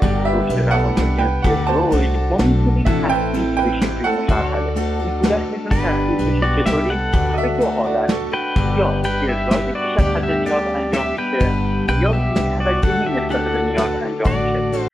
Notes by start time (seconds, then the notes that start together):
0.00 G1 G2 D3 G3 B3 D4 F#4 G4 A4 D5, kick, ride
0.05 D5
0.23 G4 E5
0.29 B4
0.49 B1 G3 B3 D4 G4 B4, ride
0.71 G3 B3 D4 G4 A4 F#5
0.96 C2 G3 B3 D4 G4 B4, snare, ride
1.19 B4 G5
1.42 D2 D3 A3 D4 F#4 G4 A4 B4 F#5, kick, ride
1.47 D5
1.65 F#4 C5 A5
1.71 A4
1.90 C2 A3 D4 F#4 A4, ride
2.14 D4 F#4 A4
2.38 B1 A3 D4 F#4 A4, snare, ride
2.85 A1 A2 E3 A3 C4 E4 F#4 A4 E5, kick, ride
2.89 D4
3.09 E4 B4 G5
3.14 C4
3.33 A3 C4 E4 A4, ride
3.57 B4 G5
3.81 A3 C4 E4 G4 A4, snare, ride
4.04 A3 C4 E4 A4 F#5
4.28 D2 D3 A3 D4 F#4 A4 C5, kick, ride
4.55 D5
4.76 A3 D4 F#4 A4, ride
4.99 D4 F#4 A4
5.22 A3 D4 F#4 A4 B4, snare, ride
5.71 G1 G2 D3 G3 B3 D4 F#4 G4 A4 B4 D5, kick, crash
5.91 G4
5.97 B4
6.18 B1 G3 B3 D4 G4, ride
6.42 G3 B3 D4 F#4 G4 D5
6.66 C2 G3 B3 D4 G4 E5, snare, ride
6.90 A4 F#5
7.13 D2 D3 A3 D4 F#4 G4 A4 B4 D5, kick, ride
7.33 F#4 D#5
7.38 A4 E5
7.60 A3 D4 F#4 A4, ride
7.84 D4 F#4 A4 D5
8.08 A3 D4 F#4 A4, snare, ride
8.31 D4 F#4 A4 B4 G5
8.56 G1 G2 D3 G3 B3 D4 F#4 G4 A4 D5, kick, ride
8.77 G4
8.83 B4
9.03 G3 B3 D4 G4 B4 G5, ride
9.29 G4 E5
9.50 G3 B3 D4 G4, snare, ride
9.75 F#4 D5
9.99 D2 G2 D3 G3 B3 D4 G4 D5, kick, ride
10.23 G4 E5
10.46 G3 B3 D4 G4 D5, ride
10.93 G3 B3 D4 G4 E5, snare, ride
11.16 G3 B3 D4 G4 B4 G5
11.40 G1 G2 D3 G3 B3 D4 G4, kick, ride
11.87 B1 G3 B3 D4 G4 B4 G5, ride
12.06 D#5
12.12 G3 B3 D4 G4 E5
12.35 C2 G3 B3 D4 G4 B4, snare, ride
12.60 F#4 D5
12.82 D2 D3 A3 D4 F#4 A4 F#5, kick, ride
13.07 G4 E5
13.29 A3 D4 F#4 G4 A4 D5 F#5, ride
13.50 F#4 A4
13.55 D4
13.77 A3 D4 F#4 A4 B4, snare, ride
14.24 A1 D3 A3 D4 F#4 A4 D5, kick, ride
14.72 A3 D4 F#4 A4, ride
14.81 C5